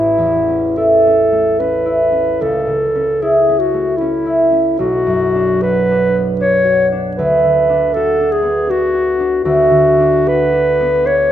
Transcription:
Already playing: A1 C#4 E4 A4 C#5
0.18 E2
0.49 C#4
0.77 E4 A4
1.07 C#4
1.32 A3
1.60 C#4 B4
1.86 E4
2.12 C#4
2.41 C#2 A4
2.67 C#3
2.95 C#4
3.22 E4 G#4
3.49 C#4
3.59 F#4
3.74 A3
3.98 C#4 E4
4.26 E4
4.52 C#4
4.79 B1 F#4
5.07 F#2
5.35 D4
5.62 F#4 B4
5.91 D4
6.16 B3
6.40 D4 C#5
6.65 F#4
6.92 D4
7.17 D2 B4
7.44 D3
7.69 D4
7.93 F#4 A4
8.20 D4
8.32 G#4
8.42 B3
8.69 D4 F#4
8.94 F#4
9.20 D4
9.44 D2 F#4
9.71 D3
10.00 D4
10.26 F#4 B4
10.53 D4
10.81 B3
11.04 D4 C#5

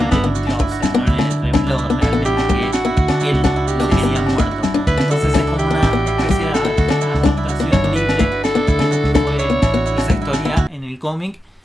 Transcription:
Already playing: E4 F#4
0.00 A#3 B3 D4
0.11 G1 B3 E4, kick, snare, muted conga, high conga, low agogo, maracas
0.24 B3 D4
0.35 F#4, maracas
0.47 snare, low agogo
0.59 A3 E4, kick, maracas
0.71 F#4
0.82 E4, snare, muted conga, high conga, low agogo, maracas
0.94 B3 D4
1.07 D2 E4, kick, muted conga, maracas
1.19 D3 A3, snare, low agogo
1.31 muted conga, maracas
1.43 C#2
1.53 D4 E4, kick, snare, high conga, low agogo, maracas
1.67 D4
1.78 E4, maracas
1.90 B3 D4, maracas
2.01 A1 E4 A4, kick, snare, muted conga, low agogo, maracas
2.13 B3 F#4
2.25 E4 G4, maracas
2.37 F#4, snare, low agogo
2.49 A3, kick, high conga, maracas
2.62 E4
2.73 F#4, snare, muted conga, low agogo, maracas
2.85 B3 E4
2.97 D2 F#4, kick, muted conga, maracas
3.08 D3 A3 D4, snare, low agogo
3.20 E4, muted conga, maracas
3.33 C#2, snare
3.44 D4 F#4, kick, snare, high conga, low agogo, maracas
3.56 E4
3.67 F#4 G4, maracas
3.80 B3 D4, maracas
3.91 G1 E4, kick, snare, muted conga, high conga, low agogo, maracas
4.03 B3 D4
4.15 F#4, maracas
4.26 snare, low agogo
4.38 A3 E4, kick, snare, maracas
4.51 F#4
4.63 E4, snare, muted conga, high conga, low agogo, maracas
4.74 D4
4.87 D2 E4 B4, kick, muted conga, maracas
4.97 D3 A3, snare, low agogo
5.10 F#4 A4, muted conga, maracas
5.23 C#2, maracas
5.34 D4 E4, kick, snare, high conga, low agogo, maracas
5.47 D4
5.58 E4 G4, maracas
5.71 B3 D4, maracas
5.82 A1 E4, kick, snare, muted conga, low agogo, maracas
5.93 B3 F#4
6.07 E4, maracas
6.18 F#4, snare, low agogo
6.29 A3 G4, kick, high conga, maracas
6.43 E4
6.54 F#4 A4, snare, muted conga, low agogo, maracas
6.65 B3 E4
6.77 D2 F#4, kick, muted conga, maracas
6.88 D3 A3 D4, snare, low agogo
7.01 E4, muted conga, maracas
7.14 C#2, snare
7.23 D4, kick, snare, high conga, low agogo, maracas
7.37 E4
7.49 F#4, maracas
7.60 B3 D4, maracas
7.72 G1 E4 C#5, kick, snare, muted conga, high conga, low agogo, maracas
7.84 B3 D4
7.95 F#4 B4, maracas
8.09 snare, low agogo
8.19 A3 E4, kick, maracas
8.32 F#4
8.44 E4 A4, snare, muted conga, low agogo, maracas
8.55 B3 D4
8.67 D2 E4, kick, muted conga, maracas
8.79 D3 A3, snare, low agogo
8.91 F#4, muted conga, maracas
9.04 C#2, snare
9.14 D4 E4 A4, kick, snare, high conga, low agogo, maracas
9.27 D4
9.38 E4 C#5, maracas
9.50 B3, maracas
9.62 A1 E4, kick, snare, muted conga, low agogo, maracas
9.74 B3 F#4
9.86 E4, maracas
9.98 F#4, snare, low agogo
10.10 A3, kick, high conga, maracas
10.21 E4
10.33 F#4, snare, muted conga, low agogo, maracas
10.45 B3 E4
10.56 D2 F#4, kick, muted conga, maracas

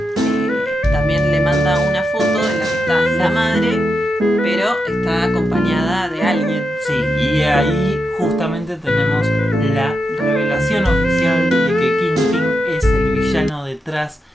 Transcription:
Already playing: G#4
0.16 A3 C4 E4 A4, snare, ride
0.50 B4
0.66 C5
0.83 D2 D5, kick, ride
1.18 ride
1.51 A3 D4 F4, snare
1.74 snare
2.19 A3 D4 F4 D5, snare
2.38 C5, snare
2.64 snare
2.86 E2 B4
3.06 C5
3.53 G#3 B3 E4 B4
3.71 A4
4.20 G#3 B3 E4 G#4
4.39 B4
4.88 B1 A4
5.21 A4
5.39 G#4
5.54 G#3 B3 D4 F4
5.87 F4
6.19 G#3 B3 D4 D5
6.35 C5
6.44 D5
6.48 C5
6.85 B4
6.90 D2
7.03 C5
7.53 A3 D4 F4 B4
7.71 A4
8.21 A3 D4 F4 G#4
8.87 A1 B4
9.22 C5
9.38 B4 C5
9.46 B4
9.52 A3 D4 F4 A4
10.20 A3 D4 E4 D5
10.36 C5
10.54 D2
10.70 E2
10.85 F2 B4, kick, ride
11.04 C5
11.18 ride
11.51 A3 C4 F4 B4, ride
11.69 A4
12.16 A3 C4 F4 G#4, snare, ride
12.33 B4
12.82 C2 A4, kick, ride
13.16 A4
13.33 G#4

